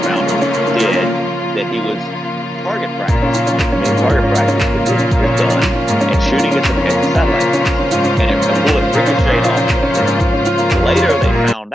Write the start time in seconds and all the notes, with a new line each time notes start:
Already playing: G#2 C#3 F3 A#3 C#4 F4, riser
0.03 F4, shaker
0.16 C#4, shaker
0.28 A#3, shaker
0.41 C#4, shaker
0.54 A#3, shaker
0.67 C#4, shaker
0.80 A#2 F4, shaker
0.92 C#4, shaker
3.08 A#2 C#3 F3 A#3 F4, kick, shaker
3.22 C#4
3.34 F4, shaker
3.47 C#4, shaker
3.59 A#3, kick, clap, shaker
3.72 C#4
3.85 G#2 A#3, shaker
3.98 C#4, shaker
4.10 F4, kick, shaker
4.23 C#4
4.35 A#3, shaker
4.48 C#4, shaker
4.60 A#3, kick, clap, shaker
4.73 C#4
4.86 A#2 F4, shaker
4.99 C#4, shaker
5.11 A#2 A#3, kick, shaker
5.24 C#4
5.36 A#3, shaker
5.49 C#4, shaker
5.62 F4, kick, clap, shaker
5.75 C#4
5.88 G#2 A#3, shaker
6.01 C#4, shaker
6.13 A#3, kick, shaker
6.26 C#4
6.39 F4, shaker
6.51 C#4, shaker
6.64 F2 A#3, kick, clap, shaker
6.77 C#4
6.89 A#3, shaker
7.02 C#4, shaker
7.15 A#2 F4 C5, kick, shaker
7.28 C#4
7.40 A#3, shaker
7.53 C#4, shaker
7.66 A#3, kick, clap, shaker
7.79 C#4
7.91 G#2 F4, shaker
8.04 C#4, shaker
8.17 A#3, kick, shaker
8.29 C#4
8.42 A#3, shaker
8.55 C#4, shaker
8.67 F4, kick, clap, shaker
8.82 C#4
8.93 A#2 A#3, shaker
9.06 C#4, shaker
9.19 A#2 A#3, kick, shaker
9.32 C#4
9.44 F4, shaker
9.57 C#4, shaker
9.69 A#3, kick, clap, shaker
9.83 C#4
9.94 G#2 A#3, shaker
10.07 C#4, shaker
10.20 F4, kick, shaker
10.33 C#4
10.45 F4, shaker
10.58 A#3, shaker
10.71 F2 F4, kick, clap, shaker
10.84 C#5
10.96 F4, shaker
11.09 C#5, shaker
11.22 A#2 D#3 G3 A#3, kick, shaker
11.35 A#3
11.48 G3, shaker